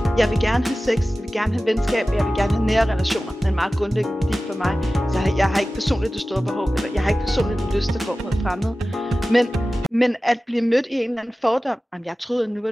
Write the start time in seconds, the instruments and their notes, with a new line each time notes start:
Already playing: tine electric piano A#3 C#4 F4 G#4
0.05 fingered electric bass F#1, tine electric piano A#3 C#4 F4 A#4, kick, closed hi-hat
0.24 snare, closed hi-hat
0.36 fingered electric bass F#1, kick, closed hi-hat
0.54 kick, closed hi-hat
0.66 snare, clap, closed hi-hat
0.85 muted fingered electric bass stroke, closed hi-hat
0.97 fingered electric bass F#1, kick, closed hi-hat
1.16 closed hi-hat
1.28 muted fingered electric bass stroke, closed hi-hat
1.46 fingered electric bass F#2, closed hi-hat
1.58 tine electric piano F4 C#5, closed hi-hat
1.77 fingered electric bass F#1, tine electric piano G#4 F5, closed hi-hat
1.88 tine electric piano F#4 D#5, snare, clap, closed hi-hat
2.07 fingered electric bass G#1, tine electric piano F4 C#5, closed hi-hat
2.19 fingered electric bass B1, tine electric piano C#4 D#4 F#4 G#4, kick, closed hi-hat
2.38 fingered electric bass A#1, snare, closed hi-hat
2.50 fingered electric bass B1, kick, closed hi-hat
2.69 snare, closed hi-hat
2.81 fingered electric bass B1, closed hi-hat
2.99 kick, closed hi-hat
3.11 snare, clap, closed hi-hat
3.30 muted fingered electric bass stroke, closed hi-hat
3.42 fingered electric bass C#2, kick, closed hi-hat
3.60 closed hi-hat
3.72 muted fingered electric bass stroke, kick, closed hi-hat
3.91 fingered electric bass B2, closed hi-hat
4.03 tine electric piano C#4 D#4 F#4 A#4, closed hi-hat
4.22 fingered electric bass B1, kick, closed hi-hat
4.33 snare, clap, closed hi-hat
4.52 closed hi-hat
4.64 fingered electric bass D#2, tine electric piano C#4 D#4 F#4 B4, kick, closed hi-hat
4.83 fingered electric bass A#1, snare, closed hi-hat
4.95 fingered electric bass B1, tine electric piano C#4 D4 F#4 G#4, kick, closed hi-hat
5.02 tine electric piano D#4
5.14 snare, closed hi-hat
5.26 fingered electric bass B1, kick, closed hi-hat
5.44 kick, closed hi-hat
5.56 snare, clap, closed hi-hat
5.75 muted fingered electric bass stroke, closed hi-hat
5.87 fingered electric bass B1, kick, closed hi-hat
6.05 closed hi-hat
6.17 muted fingered electric bass stroke, closed hi-hat
6.36 fingered electric bass B2, closed hi-hat
6.48 tine electric piano C#4 D#4 F#4 B4, closed hi-hat
6.67 fingered electric bass B1, closed hi-hat
6.78 snare, clap, closed hi-hat
6.97 fingered electric bass C#2, tine electric piano A#4 F#5, closed hi-hat
7.09 fingered electric bass E1, tine electric piano B4 G#5, kick, closed hi-hat
7.28 fingered electric bass F1, tine electric piano A#4 F#5, snare, closed hi-hat
7.40 fingered electric bass F#1, clean electric guitar F#3, tine electric piano A#3 C#4 F4 G#4, kick, closed hi-hat
7.59 snare, closed hi-hat
7.70 fingered electric bass F#1, muted clean electric guitar stroke, closed hi-hat
7.89 clean electric guitar A#3, kick, closed hi-hat
8.01 muted clean electric guitar stroke, snare, clap, closed hi-hat
8.19 clean electric guitar A#3, muted fingered electric bass stroke, closed hi-hat
8.32 fingered electric bass G#1, clean electric guitar G#3, kick, closed hi-hat
8.50 closed hi-hat
8.62 muted fingered electric bass stroke, kick, closed hi-hat
8.81 fingered electric bass F#2, clean electric guitar G#3, closed hi-hat
8.93 tine electric piano A#3 C#4 F4 G#4, muted clean electric guitar stroke, closed hi-hat
9.11 fingered electric bass F#1, clean electric guitar A#3, kick, closed hi-hat
9.23 snare, clap, closed hi-hat
9.42 closed hi-hat
9.54 fingered electric bass A#1, clean electric guitar G#3, tine electric piano A#3 C#4 F4 A#4, kick, closed hi-hat
9.73 fingered electric bass F1, snare, closed hi-hat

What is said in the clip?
Jeg vil gerne have sex, jeg vil gerne have venskab, jeg vil gerne have nære relationer. Det er en meget grundlæggende værdi for mig. Så jeg har, jeg har ikke personligt det store behov, eller jeg har ikke personligt en lyst, der går mod fremmede. Men, men at blive mødt i en eller anden fordom, jamen jeg troede, at nu var